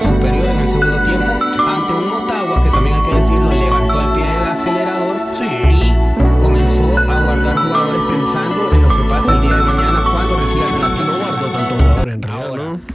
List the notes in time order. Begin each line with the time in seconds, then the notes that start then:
Already playing: E4 F#4 A4 C#5 F#5
0.01 G1 G3 A3 A#3 B5
0.06 B3 D4 F#4
0.43 D4 F#4 B4
0.81 A4 F#6
1.20 D4
1.41 E6
1.59 D4 D6
2.35 F#4
2.56 B1
2.73 G#1 D4 C#6
3.09 A1 G3 A3 C#4 F#4 E5 A5
3.14 A3 E4 F#4
3.51 E4 F#4 C#5
3.71 C#6
3.89 E6
4.28 E4
4.66 E4
5.43 F#4
5.64 C#2
5.81 A#1 E4
6.17 B1 B2 A3 C#4 A4 B4 B5
6.22 D4 F#4
6.58 A3 D4 F#4
6.97 F#6
7.36 A3
7.57 E6
7.74 A3 D6
8.12 C#4
8.51 D4
8.72 D2
8.89 G#1 A3 D6
9.25 A1 A2 B3 C#4 F#5 C#6 E6
9.30 E4 F#4
9.51 F#6
9.60 E6
9.66 F#3 C#4 E4 D6
9.78 E6
9.88 E6
10.06 C#6
10.43 F#3
10.81 F#3 E6
11.58 B3 E5
11.79 C#2 C#4
11.97 F#1 F#3